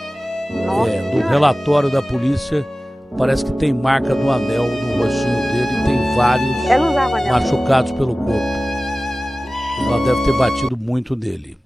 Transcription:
Already playing: grand piano F#2 A3 D#4 A4 C#5, violin D#5
0.19 violin E5
0.49 grand piano F#2 A3
0.55 grand piano C#4 G#4
0.60 grand piano B4
1.48 violin D#5
2.14 violin C#5
3.11 grand piano B1 A3
3.17 grand piano C#4 G#4
3.21 grand piano C#5
3.96 grand piano B1 A3
4.01 grand piano C#4 G#4
4.06 grand piano C#5, violin D#5
4.90 grand piano B1 A3
4.95 grand piano C#4 G#4
5.01 grand piano C#5, violin G#5
5.75 grand piano D2 A3
5.80 grand piano E4 F#4
5.85 grand piano C#5, violin A5
6.54 grand piano D2 A3
6.59 grand piano E4 F#4
6.64 grand piano C#5, violin F#5
7.35 grand piano E2 G#3
7.40 grand piano E4 B4
7.45 grand piano C#5
8.17 grand piano C#2 C#4
8.23 grand piano E4 B4
8.28 grand piano C#5, violin G#5
9.49 violin B5
9.77 grand piano C#2 C#4
9.83 grand piano E4 B4
9.88 grand piano C#5, violin C#6
10.64 grand piano F#2

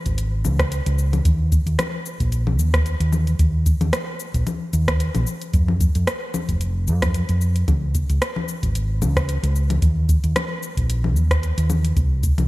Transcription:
0.06 fingered electric bass G#1, kick, closed hi-hat, cabasa
0.18 closed hi-hat, cabasa
0.45 fingered electric bass C#2, low conga, cabasa
0.59 kick, cross-stick, closed hi-hat, cabasa
0.72 closed hi-hat, cabasa
0.86 fingered electric bass C#2, closed hi-hat, cabasa
0.98 cabasa
1.13 closed hi-hat, low conga, cabasa
1.25 fingered electric bass D#2, kick, closed hi-hat, cabasa
1.52 kick, closed hi-hat, cabasa
1.66 fingered electric bass D#2, closed hi-hat, cabasa
1.79 cross-stick, closed hi-hat, low conga, cabasa
2.06 cabasa
2.20 fingered electric bass A#1, kick, closed hi-hat, cabasa
2.32 closed hi-hat, cabasa
2.47 low conga
2.59 fingered electric bass D#2, cabasa
2.74 kick, cross-stick, closed hi-hat, cabasa
2.86 closed hi-hat, cabasa
3.00 fingered electric bass D#2, closed hi-hat, cabasa
3.13 low conga, cabasa
3.27 closed hi-hat, cabasa
3.39 fingered electric bass D#2, kick, closed hi-hat, cabasa
3.66 kick, closed hi-hat, cabasa
3.81 fingered electric bass D#2, closed hi-hat, low conga, cabasa
3.93 cross-stick, closed hi-hat, cabasa
4.20 cabasa
4.34 fingered electric bass A#1, kick, closed hi-hat, cabasa
4.47 closed hi-hat, low conga, cabasa
4.73 fingered electric bass D#2, closed hi-hat, cabasa
4.88 kick, cross-stick, closed hi-hat, cabasa
5.00 closed hi-hat, cabasa
5.15 fingered electric bass A#1, closed hi-hat, low conga, cabasa
5.27 cabasa
5.42 closed hi-hat, cabasa
5.54 fingered electric bass F2, kick, closed hi-hat, cabasa
5.68 low conga
5.80 kick, closed hi-hat, cabasa
5.95 fingered electric bass F2, closed hi-hat, cabasa
6.07 cross-stick, closed hi-hat, cabasa
6.34 low conga, cabasa
6.49 fingered electric bass F1, kick, closed hi-hat, cabasa
6.61 closed hi-hat, cabasa
6.87 fingered electric bass F2, cabasa
7.02 kick, cross-stick, closed hi-hat, low conga, cabasa
7.14 closed hi-hat, cabasa
7.29 fingered electric bass F2, closed hi-hat, cabasa
7.41 cabasa
7.56 closed hi-hat, cabasa
7.68 fingered electric bass C#2, kick, closed hi-hat, low conga, cabasa
7.95 kick, closed hi-hat, cabasa
8.10 fingered electric bass C#2, closed hi-hat, cabasa
8.22 cross-stick, closed hi-hat, cabasa
8.36 low conga
8.48 cabasa
8.63 fingered electric bass G#1, kick, closed hi-hat, cabasa
8.75 closed hi-hat, cabasa
9.02 fingered electric bass C#2, low conga, cabasa
9.16 kick, cross-stick, closed hi-hat, cabasa
9.29 closed hi-hat, cabasa
9.43 fingered electric bass C#2, closed hi-hat, cabasa
9.56 cabasa
9.70 closed hi-hat, low conga, cabasa
9.82 fingered electric bass D#2, kick, closed hi-hat, cabasa
10.09 kick, closed hi-hat, cabasa
10.24 fingered electric bass D#2, closed hi-hat, cabasa
10.36 cross-stick, closed hi-hat, low conga, cabasa
10.63 cabasa
10.77 fingered electric bass A#1, kick, closed hi-hat, cabasa
10.90 closed hi-hat, cabasa
11.04 low conga
11.16 fingered electric bass D#2, cabasa
11.31 kick, cross-stick, closed hi-hat, cabasa
11.43 closed hi-hat, cabasa
11.58 fingered electric bass D#2, closed hi-hat, cabasa
11.70 low conga, cabasa
11.85 closed hi-hat, cabasa
11.96 fingered electric bass C2, kick, closed hi-hat, cabasa
12.23 kick, closed hi-hat, cabasa
12.38 fingered electric bass C2, closed hi-hat, low conga, cabasa

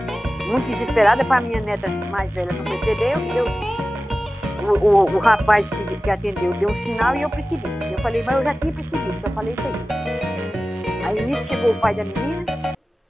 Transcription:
Already playing: fingered electric bass A#1, nylon-string guitar A#3 D#4 F#4
0.08 clean electric guitar A#4 C#5, bombo rim, short guiro
0.24 fingered electric bass D#2, clean electric guitar A#4 C#5, bombo low, bombo rim, cowbell, low conga, long guiro
0.40 clean electric guitar A#4 C#5
0.56 fingered electric bass A#1, nylon-string guitar A#3 D#4 G#4, clean electric guitar F#4 A#4, bombo rim, high conga, low timbale, short guiro
0.72 clean electric guitar F#4 A#4, bombo rim, short guiro
0.88 fingered electric bass A#1, clean electric guitar D4 A#4, bombo low, bombo rim, cowbell, long guiro
1.04 clean electric guitar A#4
1.21 fingered electric bass F2, nylon-string guitar A#3 D4 F4, bombo rim, high conga, short guiro
1.37 bombo rim, short guiro
1.54 fingered electric bass A#1, bombo low, bombo rim, cowbell, low conga, long guiro
1.85 fingered electric bass F2, nylon-string guitar A#3 D4 F4, bombo rim, high conga, short guiro
2.02 bombo rim, short guiro
2.17 fingered electric bass G#1, bombo low, bombo rim, cowbell, long guiro
2.49 fingered electric bass D#2, nylon-string guitar B3 D#4 G#4, bombo rim, high conga, short guiro
2.66 clean electric guitar A#4 C#5, bombo rim, short guiro
2.82 fingered electric bass G#1, clean electric guitar A#4 C#5, bombo low, bombo rim, cowbell, low conga, long guiro
2.98 clean electric guitar A#4 C#5
3.13 fingered electric bass D#2, nylon-string guitar B3 D#4 F4, clean electric guitar F#4 A#4, bombo rim, high conga, low timbale, short guiro
3.29 clean electric guitar F#4 A#4, bombo rim, short guiro
3.45 fingered electric bass F#1, clean electric guitar F#4 A#4, bombo low, bombo rim, cowbell, low conga, long guiro
3.62 clean electric guitar A#4
3.78 fingered electric bass C#2, nylon-string guitar C#4 F#4 A#4, bombo rim, high conga, short guiro
3.95 bombo rim, short guiro
4.10 fingered electric bass F#1, clean electric guitar A#4, bombo low, bombo rim, cowbell, low conga, long guiro
4.26 clean electric guitar C#5
4.42 fingered electric bass C#2, nylon-string guitar C#4 F#4 A#4, clean electric guitar D#5, bombo rim, high conga, low conga, low timbale, short guiro
4.59 clean electric guitar F#5, bombo rim, short guiro
4.75 fingered electric bass D#2, bombo low, bombo rim, cowbell, long guiro
5.06 fingered electric bass A#1, nylon-string guitar D#4 F#4 A#4, bombo rim, high conga, short guiro
5.23 clean electric guitar D#5, bombo rim, short guiro
5.39 fingered electric bass D#2, clean electric guitar C#5, bombo low, bombo rim, cowbell, low conga, long guiro
5.57 clean electric guitar D#5
5.72 fingered electric bass A#1, nylon-string guitar D#4 F#4 A#4, bombo rim, high conga, low timbale, short guiro
5.88 bombo rim, short guiro
6.04 fingered electric bass A#1, bombo low, bombo rim, cowbell, low conga, long guiro
6.36 fingered electric bass F2, nylon-string guitar D4 F4 A#4, bombo rim, high conga, short guiro
6.52 bombo rim, short guiro
6.68 fingered electric bass A#1, clean electric guitar A#4, bombo low, bombo rim, cowbell, low conga, long guiro
6.85 clean electric guitar A#4
7.00 fingered electric bass F2, nylon-string guitar D4 F4 A#4, clean electric guitar G#5, bombo low, bombo rim, high conga, short guiro
7.16 clean electric guitar F#5, bombo rim, short guiro
7.32 fingered electric bass G#1, bombo low, bombo rim, cowbell, long guiro
7.64 fingered electric bass D#2, nylon-string guitar D#4 G#4 B4, bombo rim, high conga, short guiro
7.81 clean electric guitar D#5, bombo rim, short guiro
7.96 fingered electric bass G#1, clean electric guitar C#5, bombo low, bombo rim, cowbell, low conga, long guiro
8.14 clean electric guitar D#5
8.29 fingered electric bass D#2, nylon-string guitar D#4 G#4 B4, bombo rim, high conga, short guiro
8.45 bombo rim, short guiro
8.62 fingered electric bass D#2, bombo low, bombo rim, cowbell, low conga, long guiro
8.93 fingered electric bass A#1, nylon-string guitar D#4 F#4 A#4, bombo rim, high conga, short guiro
9.10 bombo rim, high conga, short guiro
9.26 fingered electric bass D#2, bombo low, bombo rim, cowbell, high conga, high timbale, long guiro
9.42 high timbale
9.58 fingered electric bass A#1, nylon-string guitar D#4 F#4 A#4, bombo rim, low conga, low timbale, short guiro
9.74 bombo rim, low conga, low timbale, short guiro
9.89 fingered electric bass D#2, tenor saxophone C#4, clean electric guitar D#5 F#5, cowbell, long guiro
10.05 tenor saxophone A#3, clean electric guitar B4 D#5
10.21 fingered electric bass F#2, tenor saxophone A#3, nylon-string guitar D#4 F#4 A#4, clean electric guitar A#4 D#5, high conga, short guiro
10.36 tenor saxophone G#3, clean electric guitar A#4 C#5, short guiro
10.52 fingered electric bass F#2, tenor saxophone F#3, clean electric guitar F#4 A#4, cowbell, low conga, long guiro
10.84 fingered electric bass A#1, tenor saxophone F#3, nylon-string guitar D#4 F#4 A#4, clean electric guitar F#4 A#4, high conga, short guiro
11.00 tenor saxophone G#3, clean electric guitar A#4 C#5, short guiro
11.17 fingered electric bass D#2, tenor saxophone F#3, clean electric guitar A#4 C#5, cowbell, low conga, long guiro
11.33 tenor saxophone A#3, clean electric guitar B4 D#5
11.50 fingered electric bass F#2, tenor saxophone A#3, nylon-string guitar D#4 F#4 C#5, clean electric guitar A#4 D#5, high conga, short guiro
11.67 short guiro
11.82 fingered electric bass F#2, cowbell, low conga, long guiro
12.15 fingered electric bass A#1, nylon-string guitar D#4 F#4 A#4, high conga, low timbale, short guiro
12.31 short guiro
12.47 fingered electric bass D#2, tenor saxophone C#4, clean electric guitar D#5 F#5, cowbell, long guiro
12.64 tenor saxophone C#4, clean electric guitar D#5 F#5

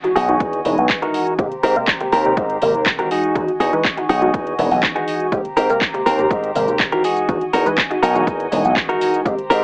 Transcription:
Already playing: string section F#4 D#5 G#5
0.04 analog polysynth E3 G#3 D#4 F#4, muted clean electric guitar stroke, closed hi-hat
0.16 slap bass B1, clean electric guitar D#4 F#4 G#4, open hi-hat
0.29 analog polysynth E3 G#3 D#4 F#4, closed hi-hat
0.40 slap bass E2, kick, closed hi-hat
0.53 closed hi-hat
0.65 slap bass E1, analog polysynth E3 G#3 D#4 B4, open hi-hat
0.78 slap bass B1, closed hi-hat
0.90 kick, clap, closed hi-hat
1.02 analog polysynth E3 G#3 D#4 F#4, clean electric guitar D#4 F#4 A#4, closed hi-hat
1.14 open hi-hat
1.27 closed hi-hat
1.39 slap bass G#2, analog polysynth C3 G#3 A#3 G4, string section G4 C5 A#5, kick, closed hi-hat
1.52 muted slap bass stroke, closed hi-hat
1.63 slap bass G#2, clean electric guitar C4 G4 A#4, open hi-hat
1.76 analog polysynth C3 G#3 A#3 A#4, closed hi-hat
1.88 muted clean electric guitar stroke, kick, clap, closed hi-hat
2.00 analog polysynth C3 G#3 A#3 G4, muted clean electric guitar stroke, closed hi-hat
2.13 slap bass D#2, clean electric guitar C4 G4 A#4, open hi-hat
2.25 analog polysynth C3 G#3 A#3 G4, closed hi-hat
2.37 slap bass G#2, kick, closed hi-hat
2.50 closed hi-hat
2.62 slap bass G#1, analog polysynth C3 G#3 A#3 A#4, open hi-hat
2.75 slap bass D#2, closed hi-hat
2.86 kick, clap, closed hi-hat
2.99 analog polysynth E3 G#3 D#4 F#4, clean electric guitar C4 G4 A#4, closed hi-hat
3.11 clean electric guitar D#4 F#4 G#4, string section F#4 D#5 G#5, open hi-hat
3.24 closed hi-hat
3.35 slap bass E2, analog polysynth E3 G#3 D#4 F#4, kick, closed hi-hat
3.48 muted slap bass stroke, closed hi-hat
3.60 slap bass E2, clean electric guitar D#4 F#4 G#4, open hi-hat
3.73 analog polysynth E3 G#3 D#4 B4, closed hi-hat
3.85 kick, clap, closed hi-hat
3.97 analog polysynth E3 G#3 D#4 F#4, muted clean electric guitar stroke, closed hi-hat
4.09 slap bass B1, clean electric guitar D#4 F#4 G#4, open hi-hat
4.22 analog polysynth E3 G#3 D#4 F#4, closed hi-hat
4.34 slap bass E2, kick, closed hi-hat
4.47 closed hi-hat
4.58 slap bass E1, analog polysynth E3 G#3 B3 D#4, open hi-hat
4.71 slap bass B1, open hi-hat
4.83 kick, clap, closed hi-hat
4.95 analog polysynth E3 G#3 D#4 F#4, clean electric guitar D#4 F#4 G#4, closed hi-hat
5.08 open hi-hat
5.20 closed hi-hat
5.32 slap bass G#2, analog polysynth C3 G#3 A#3 G4, string section G4 C5 A#5, kick, closed hi-hat, shaker
5.45 muted slap bass stroke, closed hi-hat
5.57 slap bass G#2, clean electric guitar C4 G4 A#4, open hi-hat, shaker
5.69 analog polysynth C3 G#3 A#3 A#4, closed hi-hat, shaker
5.81 muted clean electric guitar stroke, kick, clap, closed hi-hat, shaker
5.94 analog polysynth C3 G#3 A#3 G4, muted clean electric guitar stroke, closed hi-hat
6.06 slap bass D#2, clean electric guitar C4 G4 A#4, open hi-hat, shaker
6.18 analog polysynth C3 G#3 A#3 G4, shaker
6.30 slap bass G#2, kick, closed hi-hat, shaker
6.43 closed hi-hat
6.55 slap bass G#1, analog polysynth C3 G#3 A#3 A#4, open hi-hat, shaker
6.68 slap bass D#2, closed hi-hat, shaker
6.80 kick, clap, closed hi-hat, shaker
6.92 analog polysynth E3 G#3 D#4 F#4, clean electric guitar C4 G4 A#4, closed hi-hat
7.04 clean electric guitar D#4 F#4 G#4, string section F#4 D#5 G#5, open hi-hat, shaker
7.17 closed hi-hat, shaker
7.29 slap bass E2, analog polysynth E3 G#3 D#4 F#4, kick, closed hi-hat, shaker
7.41 muted slap bass stroke, closed hi-hat
7.53 slap bass E2, clean electric guitar D#4 F#4 A#4, open hi-hat, shaker
7.66 analog polysynth E3 G#3 D#4 B4, closed hi-hat, shaker
7.78 muted clean electric guitar stroke, kick, clap, closed hi-hat, shaker
7.90 analog polysynth E3 G#3 D#4 F#4, muted clean electric guitar stroke, closed hi-hat
8.03 slap bass B1, clean electric guitar D#4 F#4 A#4, open hi-hat, shaker
8.15 analog polysynth E3 G#3 D#4 F#4, closed hi-hat, shaker
8.27 slap bass E2, kick, closed hi-hat, shaker
8.40 closed hi-hat
8.52 slap bass E1, analog polysynth E3 G#3 B3 D#4, open hi-hat, shaker
8.65 slap bass B1, closed hi-hat, shaker
8.76 kick, clap, closed hi-hat, shaker
8.88 analog polysynth E3 G#3 D#4 F#4, clean electric guitar D#4 F#4 A#4, closed hi-hat
9.01 open hi-hat, shaker
9.14 closed hi-hat, shaker
9.25 slap bass G#2, analog polysynth C3 G#3 A#3 G4, string section G4 C5 A#5, kick, closed hi-hat, shaker
9.38 muted slap bass stroke, closed hi-hat
9.50 slap bass G#2, clean electric guitar C4 G4 A#4, open hi-hat, shaker

